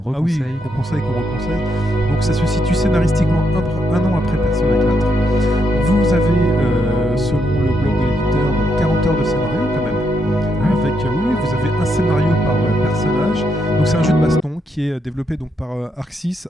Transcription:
0.25 3.64 G#1 soft
0.25 3.63 G#2 soft
0.25 3.63 F#4 soft
0.25 3.63 B4 soft
0.25 3.64 B4 soft
0.25 3.63 D#5 soft
0.63 2.63 A#5 soft
3.67 7.11 G#1 medium
3.67 6.91 G#1 soft
3.67 6.90 G#2 soft
3.67 7.11 F#4 soft
3.67 6.91 B4 soft
3.67 7.12 B4 soft
3.67 7.11 D#5 soft
4.37 6.41 B4 soft
7.14 10.56 G#1 soft
7.14 10.57 G#1 soft
7.14 10.56 G#2 soft
7.14 7.36 G#2 soft
7.14 10.56 F#4 soft
7.14 10.56 B4 soft
7.14 10.57 B4 soft
7.14 10.56 D#5 soft
7.14 sub drop soft
7.50 7.71 G#2 soft
7.86 8.06 G#3 soft
7.86 9.88 A#5 soft
8.20 8.41 G#2 soft
8.54 8.75 G#2 soft
8.89 9.10 G#2 soft
9.24 9.44 G#3 soft
9.57 9.78 G#2 soft
9.91 10.12 G#2 soft
10.26 10.46 G#2 soft
10.60 13.98 G#1 soft
10.60 13.98 G#1 medium
10.60 13.97 G#2 soft
10.60 10.81 G#2 soft
10.60 13.98 F#4 soft
10.60 13.98 B4 soft
10.60 13.98 D#5 soft
10.60 12.61 A#5 soft
10.95 11.15 G#2 soft
11.29 11.49 G#3 soft
11.62 11.83 G#2 soft
11.97 12.18 G#2 soft
12.31 12.52 G#2 soft
12.65 12.86 G#3 soft
12.99 13.20 G#2 soft
13.33 13.54 G#2 soft
13.67 13.88 G#2 soft
13.67 14.40 D#5 soft
14.00 14.40 D#2 soft
14.00 14.40 D#2 medium
14.00 14.22 D#3 soft
14.00 14.40 F#4 soft
14.00 14.40 A#4 soft
14.00 14.40 D#5 soft
14.35 14.40 D#3 soft

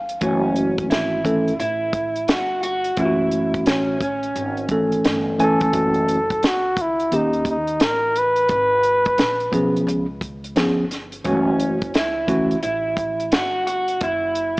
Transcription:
0.00 0.18 G1 medium
0.00 0.19 F5 medium
0.09 closed hi-hat soft
0.21 0.91 F#1 loud
0.21 1.20 E3 medium
0.21 1.20 A3 medium
0.21 0.90 C#4 medium
0.21 1.20 C#4 medium
0.21 1.20 F#4 medium
0.21 kick medium
0.21 closed hi-hat medium
0.56 closed hi-hat medium
0.78 kick medium
0.78 closed hi-hat soft
0.90 1.57 G#1 medium
0.90 1.58 E4 medium
0.90 snare loud
0.90 closed hi-hat medium
1.24 1.52 E3 medium
1.24 1.52 A3 medium
1.24 1.52 C#4 medium
1.24 1.52 A4 medium
1.24 kick medium
1.24 closed hi-hat medium
1.48 closed hi-hat soft
1.59 2.29 A1 medium
1.59 2.31 E4 medium
1.59 closed hi-hat medium
1.93 kick medium
1.93 closed hi-hat medium
2.16 closed hi-hat soft
2.28 2.95 G1 medium
2.28 2.62 F#4 medium
2.28 snare loud
2.28 closed hi-hat medium
2.63 2.99 F#4 loud
2.63 closed hi-hat medium
2.84 closed hi-hat soft
2.97 3.66 F#1 medium
2.97 3.96 E3 medium
2.97 3.97 A3 medium
2.97 3.97 C#4 medium
2.97 3.63 E4 medium
2.97 3.07 F4 medium
2.97 kick loud
2.97 closed hi-hat medium
3.06 4.00 F#4 medium
3.31 closed hi-hat medium
3.54 kick medium
3.54 closed hi-hat soft
3.66 4.32 A1 medium
3.66 4.00 C#4 medium
3.66 snare loud
3.66 closed hi-hat medium
4.01 5.35 C#4 medium
4.01 kick medium
4.01 closed hi-hat medium
4.23 closed hi-hat soft
4.35 5.01 G#1 medium
4.35 closed hi-hat medium
4.57 closed hi-hat soft
4.69 5.38 E3 medium
4.69 5.38 A3 medium
4.69 5.39 C#4 medium
4.69 5.69 A4 medium
4.69 kick medium
4.69 closed hi-hat medium
4.92 closed hi-hat soft
5.04 5.70 G1 medium
5.04 snare loud
5.04 closed hi-hat medium
5.39 5.72 E3 medium
5.39 5.72 A3 medium
5.39 5.73 C#4 medium
5.39 6.48 A4 medium
5.39 5.74 G#5 medium
5.39 closed hi-hat medium
5.61 kick medium
5.61 closed hi-hat medium
5.73 6.39 F#1 loud
5.73 6.16 E3 medium
5.73 6.17 A3 medium
5.73 6.17 C#4 medium
5.73 6.17 F#4 medium
5.73 kick medium
5.73 closed hi-hat medium
5.94 closed hi-hat soft
6.08 closed hi-hat medium
6.30 kick medium
6.30 closed hi-hat soft
6.43 7.08 C#2 medium
6.43 6.83 F#4 medium
6.43 snare loud
6.43 closed hi-hat medium
6.77 kick medium
6.77 closed hi-hat medium
6.81 7.17 E4 medium
7.00 closed hi-hat soft
7.12 7.77 D#2 medium
7.12 7.55 D#3 medium
7.12 7.55 A#3 medium
7.12 7.56 C#4 medium
7.12 7.48 D#4 medium
7.12 7.56 G4 medium
7.12 closed hi-hat medium
7.33 closed hi-hat soft
7.45 kick medium
7.45 closed hi-hat medium
7.51 7.85 D#4 medium
7.67 closed hi-hat soft
7.80 8.46 A1 medium
7.80 8.20 A#4 loud
7.80 snare loud
7.80 closed hi-hat medium
8.16 9.89 B4 loud
8.16 closed hi-hat medium
8.36 closed hi-hat soft
8.49 9.15 G#1 loud
8.49 kick loud
8.49 closed hi-hat medium
8.83 closed hi-hat medium
9.05 kick medium
9.05 closed hi-hat soft
9.18 9.51 A#1 medium
9.18 snare medium
9.18 closed hi-hat medium
9.40 closed hi-hat soft
9.52 9.86 B1 medium
9.52 10.04 F3 medium
9.52 10.05 B3 medium
9.52 10.05 C#4 medium
9.52 10.05 G#4 medium
9.52 kick medium
9.52 closed hi-hat medium
9.76 closed hi-hat soft
9.87 10.58 C#2 medium
9.87 closed hi-hat medium
10.21 kick medium
10.21 closed hi-hat medium
10.44 closed hi-hat soft
10.56 11.22 G1 medium
10.56 10.83 F3 medium
10.56 10.83 B3 medium
10.56 10.84 C#4 medium
10.56 10.84 G#4 medium
10.56 snare loud
10.56 closed hi-hat medium
10.91 snare soft
10.91 closed hi-hat medium
11.12 closed hi-hat medium
11.24 11.91 F#1 loud
11.24 11.77 E3 medium
11.24 11.34 G#3 medium
11.24 11.77 C#4 medium
11.24 11.95 C#4 medium
11.24 11.78 F#4 medium
11.24 kick loud
11.24 closed hi-hat medium
11.32 11.80 A3 medium
11.60 closed hi-hat medium
11.82 kick medium
11.82 closed hi-hat soft
11.94 12.60 C#2 medium
11.94 12.62 E4 medium
11.94 snare loud
11.94 closed hi-hat medium
12.27 12.55 E3 medium
12.27 12.55 A3 medium
12.27 12.56 C#4 medium
12.27 12.56 F#4 medium
12.27 kick medium
12.27 closed hi-hat medium
12.51 closed hi-hat soft
12.63 13.29 A1 medium
12.63 13.34 E4 medium
12.63 closed hi-hat medium
12.97 kick medium
12.97 closed hi-hat medium
13.20 closed hi-hat soft
13.32 13.98 G1 medium
13.32 13.66 F#4 loud
13.32 snare loud
13.32 closed hi-hat medium
13.67 14.02 F#4 medium
13.67 closed hi-hat medium
13.88 closed hi-hat medium
14.01 14.60 F#1 medium
14.01 14.60 E4 medium
14.01 kick loud
14.01 closed hi-hat medium
14.35 closed hi-hat medium

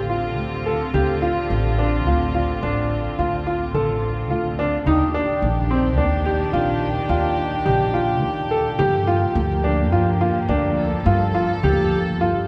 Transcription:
0.00 0.38 A1 medium
0.00 4.82 D3 medium
0.00 4.82 C4 medium
0.00 4.82 F4 medium
0.10 0.41 F4 medium
0.38 0.82 D2 medium
0.66 0.82 A4 medium
0.94 1.38 D2 medium
0.94 1.10 G4 medium
0.94 frame drum medium
1.22 1.53 F4 medium
1.50 2.07 A1 medium
1.50 frame drum soft
1.79 1.94 D4 medium
2.07 2.51 D2 medium
2.07 2.22 F4 medium
2.35 2.50 F4 medium
2.35 frame drum soft
2.63 3.07 A1 medium
2.63 2.94 D4 medium
3.19 3.62 D2 medium
3.19 3.34 F4 medium
3.47 3.62 F4 medium
3.74 4.30 A1 medium
3.74 4.05 A4 medium
3.74 frame drum soft
4.30 4.74 D2 medium
4.30 4.46 F4 medium
4.59 4.74 D4 medium
4.86 5.30 D#2 medium
4.86 8.75 D#3 medium
4.86 8.75 D4 medium
4.86 5.02 D#4 medium
4.86 10.73 G4 medium
4.86 frame drum medium
5.14 5.45 D4 medium
5.42 5.98 A#1 medium
5.42 frame drum soft
5.71 5.86 C4 medium
5.98 6.41 D#2 medium
5.98 6.13 D4 medium
6.26 6.41 G4 medium
6.26 frame drum soft
6.53 6.97 A#1 medium
6.53 6.84 F4 medium
7.09 7.53 D#2 medium
7.09 7.40 F4 medium
7.65 8.23 A#1 medium
7.65 7.81 G4 medium
7.65 frame drum medium
7.94 8.25 F4 medium
8.23 8.67 D#2 medium
8.51 8.66 A4 medium
8.78 9.23 G2 medium
8.78 12.47 F3 medium
8.78 12.47 A#3 medium
8.78 8.94 G4 medium
8.78 frame drum medium
9.07 9.38 F4 medium
9.35 9.92 D2 medium
9.64 9.80 D4 medium
9.92 10.37 G2 medium
9.92 10.08 F4 medium
10.21 10.37 F4 medium
10.21 frame drum soft
10.49 10.94 D2 medium
10.49 10.81 D4 medium
10.77 12.47 A4 medium
11.06 11.51 G2 medium
11.06 11.22 F4 medium
11.35 11.50 F4 medium
11.63 12.21 D2 medium
11.63 11.95 G4 medium
11.63 frame drum medium
12.21 12.47 G2 loud
12.21 12.37 F4 medium

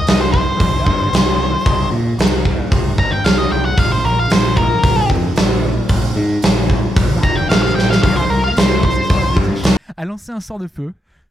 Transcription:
0.07 0.48 C2 medium
0.07 0.21 D#5 medium
0.07 snare loud
0.07 open hi-hat medium
0.21 0.31 C5 medium
0.32 1.88 C5 medium
0.32 kick medium
0.60 0.81 C2 medium
0.60 kick loud
0.60 open hi-hat medium
0.86 1.07 G2 medium
0.86 kick medium
1.13 1.54 C2 medium
1.13 snare loud
1.13 open hi-hat medium
1.66 1.87 C2 loud
1.66 kick loud
1.66 open hi-hat medium
1.92 2.13 A#2 medium
2.18 2.60 C2 medium
2.18 snare loud
2.18 open hi-hat medium
2.45 kick medium
2.72 2.93 C2 medium
2.72 kick loud
2.72 open hi-hat medium
2.98 3.19 G1 medium
2.98 3.12 A#5 medium
2.98 kick medium
3.11 3.24 G5 medium
3.24 3.45 C2 medium
3.24 3.38 F5 medium
3.24 snare loud
3.24 open hi-hat soft
3.38 3.51 D#5 medium
3.52 3.72 C2 medium
3.52 3.65 G5 medium
3.65 3.79 F#5 medium
3.78 3.99 A#1 medium
3.78 3.91 F5 loud
3.78 kick loud
3.78 open hi-hat medium
3.92 4.04 C5 medium
4.04 4.25 A#1 medium
4.04 4.18 A#4 medium
4.19 4.31 F5 medium
4.30 4.72 A#1 medium
4.30 4.57 C5 medium
4.30 snare loud
4.30 open hi-hat medium
4.56 5.08 A#4 medium
4.56 kick medium
4.83 5.05 A#1 medium
4.83 kick loud
4.83 open hi-hat medium
5.10 5.31 F2 medium
5.10 kick medium
5.36 5.79 A#1 medium
5.36 snare loud
5.36 open hi-hat medium
5.89 6.11 A#1 loud
5.89 kick loud
5.89 open hi-hat medium
6.16 6.37 G#2 medium
6.42 6.85 A#1 medium
6.42 snare loud
6.42 open hi-hat medium
6.70 kick medium
6.96 7.17 A#1 medium
6.96 kick loud
6.96 open hi-hat medium
7.23 7.44 F1 medium
7.23 7.36 A#5 medium
7.23 kick medium
7.36 7.49 G5 medium
7.49 7.71 A#1 medium
7.49 7.61 F5 medium
7.49 snare loud
7.49 open hi-hat soft
7.63 7.75 F5 medium
7.75 7.97 A#1 medium
7.75 7.89 G5 medium
7.75 snare medium
7.91 8.02 F5 medium
7.91 snare medium
8.03 8.24 C2 loud
8.03 8.16 F5 medium
8.03 kick loud
8.03 open hi-hat medium
8.16 8.30 C5 medium
8.30 8.51 C2 loud
8.30 8.43 A#4 medium
8.44 8.56 F5 medium
8.57 8.98 C2 medium
8.57 8.83 C5 medium
8.57 snare loud
8.57 open hi-hat medium
8.83 9.35 C5 medium
8.83 kick medium
9.10 9.31 C2 medium
9.10 kick loud
9.10 open hi-hat medium
9.36 9.57 G2 medium
9.36 kick medium
9.63 9.77 C2 medium
9.63 snare loud
9.63 open hi-hat medium

